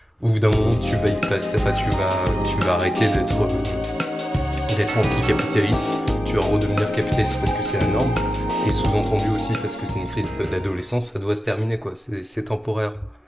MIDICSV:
0, 0, Header, 1, 7, 480
1, 0, Start_track
1, 0, Key_signature, -4, "minor"
1, 0, Tempo, 693642
1, 366, Time_signature, 4, 2, 24, 8
1, 8649, End_track
2, 0, Start_track
2, 0, Title_t, "Vibraphone"
2, 0, Program_c, 0, 11
2, 572, Note_on_c, 0, 77, 58
2, 611, Note_off_c, 0, 77, 0
2, 626, Note_on_c, 0, 75, 79
2, 1068, Note_off_c, 0, 75, 0
2, 1106, Note_on_c, 0, 79, 77
2, 1339, Note_on_c, 0, 82, 92
2, 1342, Note_off_c, 0, 79, 0
2, 1821, Note_on_c, 0, 80, 87
2, 1826, Note_off_c, 0, 82, 0
2, 1946, Note_off_c, 0, 80, 0
2, 1953, Note_on_c, 0, 79, 75
2, 2057, Note_off_c, 0, 79, 0
2, 2059, Note_on_c, 0, 77, 79
2, 2296, Note_on_c, 0, 75, 71
2, 2299, Note_off_c, 0, 77, 0
2, 2982, Note_off_c, 0, 75, 0
2, 4454, Note_on_c, 0, 75, 84
2, 4929, Note_on_c, 0, 79, 78
2, 4943, Note_off_c, 0, 75, 0
2, 5170, Note_on_c, 0, 80, 97
2, 5173, Note_off_c, 0, 79, 0
2, 5644, Note_on_c, 0, 82, 92
2, 5660, Note_off_c, 0, 80, 0
2, 5869, Note_off_c, 0, 82, 0
2, 5877, Note_on_c, 0, 82, 88
2, 6120, Note_on_c, 0, 79, 89
2, 6127, Note_off_c, 0, 82, 0
2, 6495, Note_on_c, 0, 80, 80
2, 6503, Note_off_c, 0, 79, 0
2, 6844, Note_on_c, 0, 82, 79
2, 6855, Note_off_c, 0, 80, 0
2, 7537, Note_off_c, 0, 82, 0
2, 8649, End_track
3, 0, Start_track
3, 0, Title_t, "String section"
3, 0, Program_c, 1, 48
3, 366, Note_on_c, 1, 68, 73
3, 366, Note_on_c, 1, 75, 86
3, 367, Note_on_c, 1, 60, 80
3, 2257, Note_off_c, 1, 68, 0
3, 2257, Note_off_c, 1, 75, 0
3, 2258, Note_off_c, 1, 60, 0
3, 2289, Note_on_c, 1, 78, 86
3, 2291, Note_on_c, 1, 63, 75
3, 2292, Note_on_c, 1, 73, 82
3, 4178, Note_off_c, 1, 78, 0
3, 4179, Note_off_c, 1, 63, 0
3, 4179, Note_off_c, 1, 73, 0
3, 4207, Note_on_c, 1, 72, 75
3, 4209, Note_on_c, 1, 63, 81
3, 4210, Note_on_c, 1, 79, 86
3, 6097, Note_off_c, 1, 72, 0
3, 6098, Note_off_c, 1, 63, 0
3, 6099, Note_off_c, 1, 79, 0
3, 6124, Note_on_c, 1, 70, 76
3, 6125, Note_on_c, 1, 61, 83
3, 6125, Note_on_c, 1, 77, 91
3, 7065, Note_off_c, 1, 70, 0
3, 7065, Note_off_c, 1, 77, 0
3, 7066, Note_off_c, 1, 61, 0
3, 7081, Note_on_c, 1, 68, 64
3, 7084, Note_on_c, 1, 58, 67
3, 7084, Note_on_c, 1, 75, 74
3, 8025, Note_off_c, 1, 68, 0
3, 8026, Note_off_c, 1, 58, 0
3, 8026, Note_off_c, 1, 75, 0
3, 8649, End_track
4, 0, Start_track
4, 0, Title_t, "Clean electric guitar"
4, 0, Program_c, 2, 27
4, 3380, Note_on_c, 2, 69, 60
4, 3383, Note_on_c, 2, 61, 50
4, 3482, Note_off_c, 2, 69, 0
4, 3483, Note_off_c, 2, 61, 0
4, 3492, Note_on_c, 2, 71, 70
4, 3496, Note_on_c, 2, 63, 60
4, 3611, Note_off_c, 2, 71, 0
4, 3613, Note_off_c, 2, 63, 0
4, 3620, Note_on_c, 2, 69, 67
4, 3625, Note_on_c, 2, 61, 52
4, 4179, Note_off_c, 2, 69, 0
4, 4181, Note_off_c, 2, 61, 0
4, 7089, Note_on_c, 2, 68, 58
4, 7093, Note_on_c, 2, 60, 52
4, 7315, Note_off_c, 2, 68, 0
4, 7317, Note_off_c, 2, 60, 0
4, 7328, Note_on_c, 2, 70, 68
4, 7449, Note_off_c, 2, 70, 0
4, 7458, Note_on_c, 2, 72, 65
4, 7463, Note_on_c, 2, 64, 57
4, 7561, Note_off_c, 2, 72, 0
4, 7564, Note_off_c, 2, 64, 0
4, 7571, Note_on_c, 2, 70, 62
4, 7691, Note_off_c, 2, 70, 0
4, 7696, Note_on_c, 2, 68, 56
4, 7701, Note_on_c, 2, 60, 46
4, 8029, Note_off_c, 2, 68, 0
4, 8031, Note_off_c, 2, 60, 0
4, 8649, End_track
5, 0, Start_track
5, 0, Title_t, "Tine electric piano"
5, 0, Program_c, 3, 4
5, 357, Note_on_c, 3, 53, 72
5, 362, Note_on_c, 3, 56, 63
5, 366, Note_on_c, 3, 60, 64
5, 370, Note_on_c, 3, 63, 65
5, 373, Note_on_c, 3, 67, 74
5, 508, Control_c, 3, 64, 127
5, 1000, Note_off_c, 3, 53, 0
5, 1002, Note_off_c, 3, 56, 0
5, 1004, Note_off_c, 3, 60, 0
5, 1006, Note_off_c, 3, 63, 0
5, 1008, Note_off_c, 3, 67, 0
5, 1560, Note_on_c, 3, 53, 54
5, 1564, Note_on_c, 3, 56, 55
5, 1568, Note_on_c, 3, 60, 52
5, 1570, Note_on_c, 3, 63, 54
5, 1576, Note_on_c, 3, 67, 66
5, 1884, Note_off_c, 3, 53, 0
5, 1886, Note_off_c, 3, 56, 0
5, 1888, Note_off_c, 3, 60, 0
5, 1889, Note_off_c, 3, 63, 0
5, 1892, Note_off_c, 3, 67, 0
5, 2037, Note_on_c, 3, 53, 63
5, 2040, Note_on_c, 3, 56, 62
5, 2045, Note_on_c, 3, 60, 57
5, 2048, Note_on_c, 3, 63, 58
5, 2052, Note_on_c, 3, 67, 71
5, 2205, Note_off_c, 3, 53, 0
5, 2207, Note_off_c, 3, 56, 0
5, 2209, Note_off_c, 3, 60, 0
5, 2211, Note_off_c, 3, 63, 0
5, 2213, Note_off_c, 3, 67, 0
5, 2274, Note_on_c, 3, 52, 58
5, 2282, Note_on_c, 3, 57, 58
5, 2284, Note_on_c, 3, 61, 57
5, 2287, Note_on_c, 3, 63, 54
5, 2293, Note_on_c, 3, 66, 55
5, 2294, Control_c, 3, 64, 0
5, 2337, Note_off_c, 3, 66, 0
5, 2338, Note_on_c, 3, 67, 63
5, 2415, Control_c, 3, 64, 127
5, 2917, Note_off_c, 3, 52, 0
5, 2921, Note_off_c, 3, 57, 0
5, 2922, Note_off_c, 3, 61, 0
5, 2924, Note_off_c, 3, 63, 0
5, 2949, Note_off_c, 3, 67, 0
5, 3475, Note_on_c, 3, 52, 69
5, 3480, Note_on_c, 3, 57, 63
5, 3483, Note_on_c, 3, 61, 64
5, 3485, Note_on_c, 3, 63, 61
5, 3489, Note_on_c, 3, 67, 78
5, 3801, Note_off_c, 3, 52, 0
5, 3803, Note_off_c, 3, 57, 0
5, 3805, Note_off_c, 3, 61, 0
5, 3806, Note_off_c, 3, 63, 0
5, 3807, Note_off_c, 3, 67, 0
5, 3955, Note_on_c, 3, 52, 79
5, 3959, Note_on_c, 3, 57, 72
5, 3964, Note_on_c, 3, 61, 73
5, 3967, Note_on_c, 3, 63, 69
5, 3971, Note_on_c, 3, 67, 90
5, 4124, Note_off_c, 3, 52, 0
5, 4125, Note_off_c, 3, 57, 0
5, 4128, Note_off_c, 3, 61, 0
5, 4129, Note_off_c, 3, 63, 0
5, 4131, Note_off_c, 3, 67, 0
5, 4198, Note_on_c, 3, 53, 78
5, 4202, Note_on_c, 3, 58, 68
5, 4206, Note_on_c, 3, 60, 72
5, 4209, Note_on_c, 3, 63, 66
5, 4211, Control_c, 3, 64, 0
5, 4213, Note_on_c, 3, 68, 83
5, 4328, Control_c, 3, 64, 127
5, 4838, Note_off_c, 3, 53, 0
5, 4841, Note_off_c, 3, 58, 0
5, 4842, Note_off_c, 3, 60, 0
5, 4844, Note_off_c, 3, 63, 0
5, 4846, Note_off_c, 3, 68, 0
5, 5396, Note_on_c, 3, 53, 60
5, 5398, Note_on_c, 3, 58, 57
5, 5402, Note_on_c, 3, 60, 56
5, 5407, Note_on_c, 3, 63, 55
5, 5411, Note_on_c, 3, 68, 67
5, 5721, Note_off_c, 3, 53, 0
5, 5722, Note_off_c, 3, 58, 0
5, 5724, Note_off_c, 3, 60, 0
5, 5726, Note_off_c, 3, 63, 0
5, 5729, Note_off_c, 3, 68, 0
5, 5873, Note_on_c, 3, 53, 65
5, 5875, Note_on_c, 3, 58, 59
5, 5880, Note_on_c, 3, 60, 60
5, 5883, Note_on_c, 3, 63, 61
5, 5887, Note_on_c, 3, 68, 74
5, 6042, Note_off_c, 3, 53, 0
5, 6043, Note_off_c, 3, 58, 0
5, 6046, Note_off_c, 3, 60, 0
5, 6047, Note_off_c, 3, 63, 0
5, 6049, Note_off_c, 3, 68, 0
5, 6112, Note_on_c, 3, 55, 66
5, 6117, Note_on_c, 3, 58, 58
5, 6119, Note_on_c, 3, 61, 56
5, 6124, Note_on_c, 3, 65, 59
5, 6127, Note_on_c, 3, 70, 71
5, 6132, Control_c, 3, 64, 0
5, 6249, Control_c, 3, 64, 127
5, 6756, Note_off_c, 3, 55, 0
5, 6758, Note_off_c, 3, 58, 0
5, 6760, Note_off_c, 3, 61, 0
5, 6762, Note_off_c, 3, 65, 0
5, 6763, Note_off_c, 3, 70, 0
5, 7076, Note_on_c, 3, 56, 69
5, 7079, Note_on_c, 3, 60, 65
5, 7082, Note_on_c, 3, 63, 65
5, 7086, Note_on_c, 3, 64, 64
5, 7091, Control_c, 3, 64, 0
5, 7092, Note_on_c, 3, 70, 78
5, 7196, Control_c, 3, 64, 127
5, 7276, Note_off_c, 3, 56, 0
5, 7277, Note_off_c, 3, 60, 0
5, 7279, Note_off_c, 3, 63, 0
5, 7281, Note_off_c, 3, 64, 0
5, 7284, Note_off_c, 3, 70, 0
5, 7319, Note_on_c, 3, 56, 56
5, 7322, Note_on_c, 3, 60, 54
5, 7326, Note_on_c, 3, 63, 53
5, 7329, Note_on_c, 3, 64, 52
5, 7335, Note_on_c, 3, 70, 60
5, 7644, Note_off_c, 3, 56, 0
5, 7645, Note_off_c, 3, 60, 0
5, 7647, Note_off_c, 3, 63, 0
5, 7649, Note_off_c, 3, 64, 0
5, 7651, Note_off_c, 3, 70, 0
5, 7793, Note_on_c, 3, 56, 74
5, 7798, Note_on_c, 3, 60, 66
5, 7804, Note_on_c, 3, 63, 68
5, 7805, Note_on_c, 3, 64, 71
5, 7810, Note_on_c, 3, 70, 82
5, 7963, Note_off_c, 3, 56, 0
5, 7966, Note_off_c, 3, 60, 0
5, 7969, Note_off_c, 3, 63, 0
5, 7970, Note_off_c, 3, 64, 0
5, 7972, Note_off_c, 3, 70, 0
5, 8056, Control_c, 3, 64, 0
5, 8649, End_track
6, 0, Start_track
6, 0, Title_t, "Fingered electric bass"
6, 0, Program_c, 4, 33
6, 371, Note_on_c, 4, 29, 87
6, 800, Note_off_c, 4, 29, 0
6, 1091, Note_on_c, 4, 32, 72
6, 1304, Note_off_c, 4, 32, 0
6, 1571, Note_on_c, 4, 31, 81
6, 1784, Note_off_c, 4, 31, 0
6, 2288, Note_on_c, 4, 33, 83
6, 2717, Note_off_c, 4, 33, 0
6, 3010, Note_on_c, 4, 37, 81
6, 3223, Note_off_c, 4, 37, 0
6, 3489, Note_on_c, 4, 35, 86
6, 3702, Note_off_c, 4, 35, 0
6, 4209, Note_on_c, 4, 32, 85
6, 4637, Note_off_c, 4, 32, 0
6, 4929, Note_on_c, 4, 36, 78
6, 5142, Note_off_c, 4, 36, 0
6, 5407, Note_on_c, 4, 34, 85
6, 5621, Note_off_c, 4, 34, 0
6, 5644, Note_on_c, 4, 32, 90
6, 5859, Note_off_c, 4, 32, 0
6, 6016, Note_on_c, 4, 32, 69
6, 6114, Note_off_c, 4, 32, 0
6, 6126, Note_on_c, 4, 31, 99
6, 6556, Note_off_c, 4, 31, 0
6, 6846, Note_on_c, 4, 34, 78
6, 7061, Note_off_c, 4, 34, 0
6, 7087, Note_on_c, 4, 36, 85
6, 7202, Note_off_c, 4, 36, 0
6, 7215, Note_on_c, 4, 37, 75
6, 7314, Note_off_c, 4, 37, 0
6, 7324, Note_on_c, 4, 36, 77
6, 7440, Note_off_c, 4, 36, 0
6, 7460, Note_on_c, 4, 34, 72
6, 7556, Note_off_c, 4, 34, 0
6, 7566, Note_on_c, 4, 36, 75
6, 7781, Note_off_c, 4, 36, 0
6, 7803, Note_on_c, 4, 34, 76
6, 7920, Note_off_c, 4, 34, 0
6, 8649, End_track
7, 0, Start_track
7, 0, Title_t, "Drums"
7, 364, Note_on_c, 9, 42, 103
7, 368, Note_on_c, 9, 36, 102
7, 434, Note_off_c, 9, 42, 0
7, 437, Note_off_c, 9, 36, 0
7, 496, Note_on_c, 9, 42, 41
7, 565, Note_off_c, 9, 42, 0
7, 604, Note_on_c, 9, 42, 67
7, 673, Note_off_c, 9, 42, 0
7, 737, Note_on_c, 9, 42, 42
7, 806, Note_off_c, 9, 42, 0
7, 849, Note_on_c, 9, 42, 74
7, 850, Note_on_c, 9, 37, 93
7, 918, Note_off_c, 9, 42, 0
7, 919, Note_off_c, 9, 37, 0
7, 984, Note_on_c, 9, 42, 48
7, 1054, Note_off_c, 9, 42, 0
7, 1090, Note_on_c, 9, 36, 74
7, 1093, Note_on_c, 9, 42, 76
7, 1159, Note_off_c, 9, 36, 0
7, 1162, Note_off_c, 9, 42, 0
7, 1214, Note_on_c, 9, 42, 35
7, 1224, Note_on_c, 9, 37, 29
7, 1283, Note_off_c, 9, 42, 0
7, 1293, Note_off_c, 9, 37, 0
7, 1327, Note_on_c, 9, 42, 78
7, 1330, Note_on_c, 9, 36, 74
7, 1396, Note_off_c, 9, 42, 0
7, 1399, Note_off_c, 9, 36, 0
7, 1459, Note_on_c, 9, 42, 42
7, 1462, Note_on_c, 9, 37, 29
7, 1528, Note_off_c, 9, 42, 0
7, 1531, Note_off_c, 9, 37, 0
7, 1566, Note_on_c, 9, 42, 68
7, 1570, Note_on_c, 9, 36, 82
7, 1635, Note_off_c, 9, 42, 0
7, 1639, Note_off_c, 9, 36, 0
7, 1692, Note_on_c, 9, 42, 47
7, 1762, Note_off_c, 9, 42, 0
7, 1807, Note_on_c, 9, 42, 84
7, 1810, Note_on_c, 9, 37, 98
7, 1876, Note_off_c, 9, 42, 0
7, 1879, Note_off_c, 9, 37, 0
7, 1934, Note_on_c, 9, 42, 50
7, 2003, Note_off_c, 9, 42, 0
7, 2041, Note_on_c, 9, 46, 74
7, 2110, Note_off_c, 9, 46, 0
7, 2175, Note_on_c, 9, 42, 44
7, 2179, Note_on_c, 9, 36, 86
7, 2244, Note_off_c, 9, 42, 0
7, 2248, Note_off_c, 9, 36, 0
7, 2285, Note_on_c, 9, 42, 99
7, 2288, Note_on_c, 9, 36, 99
7, 2355, Note_off_c, 9, 42, 0
7, 2357, Note_off_c, 9, 36, 0
7, 2417, Note_on_c, 9, 42, 43
7, 2486, Note_off_c, 9, 42, 0
7, 2525, Note_on_c, 9, 42, 64
7, 2594, Note_off_c, 9, 42, 0
7, 2656, Note_on_c, 9, 42, 43
7, 2725, Note_off_c, 9, 42, 0
7, 2767, Note_on_c, 9, 42, 74
7, 2768, Note_on_c, 9, 37, 97
7, 2836, Note_off_c, 9, 42, 0
7, 2838, Note_off_c, 9, 37, 0
7, 2898, Note_on_c, 9, 42, 49
7, 2968, Note_off_c, 9, 42, 0
7, 3006, Note_on_c, 9, 42, 71
7, 3008, Note_on_c, 9, 36, 76
7, 3075, Note_off_c, 9, 42, 0
7, 3077, Note_off_c, 9, 36, 0
7, 3133, Note_on_c, 9, 42, 35
7, 3202, Note_off_c, 9, 42, 0
7, 3244, Note_on_c, 9, 42, 82
7, 3313, Note_off_c, 9, 42, 0
7, 3374, Note_on_c, 9, 42, 42
7, 3444, Note_off_c, 9, 42, 0
7, 3482, Note_on_c, 9, 42, 72
7, 3489, Note_on_c, 9, 36, 82
7, 3551, Note_off_c, 9, 42, 0
7, 3558, Note_off_c, 9, 36, 0
7, 3614, Note_on_c, 9, 42, 47
7, 3683, Note_off_c, 9, 42, 0
7, 3728, Note_on_c, 9, 42, 84
7, 3731, Note_on_c, 9, 37, 99
7, 3798, Note_off_c, 9, 42, 0
7, 3800, Note_off_c, 9, 37, 0
7, 3857, Note_on_c, 9, 42, 49
7, 3926, Note_off_c, 9, 42, 0
7, 3962, Note_on_c, 9, 46, 78
7, 3965, Note_on_c, 9, 36, 89
7, 4031, Note_off_c, 9, 46, 0
7, 4034, Note_off_c, 9, 36, 0
7, 4098, Note_on_c, 9, 42, 46
7, 4167, Note_off_c, 9, 42, 0
7, 4205, Note_on_c, 9, 42, 102
7, 4207, Note_on_c, 9, 36, 105
7, 4274, Note_off_c, 9, 42, 0
7, 4276, Note_off_c, 9, 36, 0
7, 4334, Note_on_c, 9, 42, 44
7, 4403, Note_off_c, 9, 42, 0
7, 4440, Note_on_c, 9, 42, 68
7, 4509, Note_off_c, 9, 42, 0
7, 4575, Note_on_c, 9, 42, 41
7, 4644, Note_off_c, 9, 42, 0
7, 4688, Note_on_c, 9, 42, 77
7, 4689, Note_on_c, 9, 37, 98
7, 4757, Note_off_c, 9, 42, 0
7, 4758, Note_off_c, 9, 37, 0
7, 4821, Note_on_c, 9, 42, 49
7, 4890, Note_off_c, 9, 42, 0
7, 4927, Note_on_c, 9, 36, 78
7, 4927, Note_on_c, 9, 42, 77
7, 4996, Note_off_c, 9, 36, 0
7, 4997, Note_off_c, 9, 42, 0
7, 5053, Note_on_c, 9, 42, 33
7, 5063, Note_on_c, 9, 37, 28
7, 5122, Note_off_c, 9, 42, 0
7, 5132, Note_off_c, 9, 37, 0
7, 5165, Note_on_c, 9, 42, 82
7, 5168, Note_on_c, 9, 36, 75
7, 5234, Note_off_c, 9, 42, 0
7, 5237, Note_off_c, 9, 36, 0
7, 5295, Note_on_c, 9, 42, 46
7, 5297, Note_on_c, 9, 37, 30
7, 5364, Note_off_c, 9, 42, 0
7, 5367, Note_off_c, 9, 37, 0
7, 5402, Note_on_c, 9, 42, 70
7, 5407, Note_on_c, 9, 36, 89
7, 5471, Note_off_c, 9, 42, 0
7, 5476, Note_off_c, 9, 36, 0
7, 5534, Note_on_c, 9, 42, 46
7, 5604, Note_off_c, 9, 42, 0
7, 5649, Note_on_c, 9, 42, 85
7, 5651, Note_on_c, 9, 37, 104
7, 5718, Note_off_c, 9, 42, 0
7, 5721, Note_off_c, 9, 37, 0
7, 5772, Note_on_c, 9, 42, 52
7, 5841, Note_off_c, 9, 42, 0
7, 5879, Note_on_c, 9, 46, 72
7, 5948, Note_off_c, 9, 46, 0
7, 6014, Note_on_c, 9, 42, 44
7, 6016, Note_on_c, 9, 36, 86
7, 6083, Note_off_c, 9, 42, 0
7, 6085, Note_off_c, 9, 36, 0
7, 6122, Note_on_c, 9, 42, 101
7, 6123, Note_on_c, 9, 36, 109
7, 6191, Note_off_c, 9, 42, 0
7, 6193, Note_off_c, 9, 36, 0
7, 6251, Note_on_c, 9, 42, 43
7, 6320, Note_off_c, 9, 42, 0
7, 6359, Note_on_c, 9, 42, 69
7, 6428, Note_off_c, 9, 42, 0
7, 6493, Note_on_c, 9, 42, 43
7, 6562, Note_off_c, 9, 42, 0
7, 6606, Note_on_c, 9, 42, 75
7, 6608, Note_on_c, 9, 37, 103
7, 6676, Note_off_c, 9, 42, 0
7, 6677, Note_off_c, 9, 37, 0
7, 6738, Note_on_c, 9, 42, 45
7, 6807, Note_off_c, 9, 42, 0
7, 6845, Note_on_c, 9, 36, 75
7, 6846, Note_on_c, 9, 42, 70
7, 6914, Note_off_c, 9, 36, 0
7, 6916, Note_off_c, 9, 42, 0
7, 6971, Note_on_c, 9, 42, 35
7, 6981, Note_on_c, 9, 37, 29
7, 7040, Note_off_c, 9, 42, 0
7, 7050, Note_off_c, 9, 37, 0
7, 7086, Note_on_c, 9, 36, 74
7, 7090, Note_on_c, 9, 38, 49
7, 7155, Note_off_c, 9, 36, 0
7, 7159, Note_off_c, 9, 38, 0
7, 7220, Note_on_c, 9, 38, 46
7, 7289, Note_off_c, 9, 38, 0
7, 7806, Note_on_c, 9, 43, 77
7, 7875, Note_off_c, 9, 43, 0
7, 7935, Note_on_c, 9, 43, 71
7, 8004, Note_off_c, 9, 43, 0
7, 8649, End_track
0, 0, End_of_file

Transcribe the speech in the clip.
au bout d'un moment tu vas y passer enfin tu vas tu vas arrêter d'être euh, d'être anticapitaliste tu vas redevenir capitaliste parce que c'est la norme et sous-entendu aussi parce que c'est une crise d'adolescence ça doit se terminer quoi c'est c'est temporaire.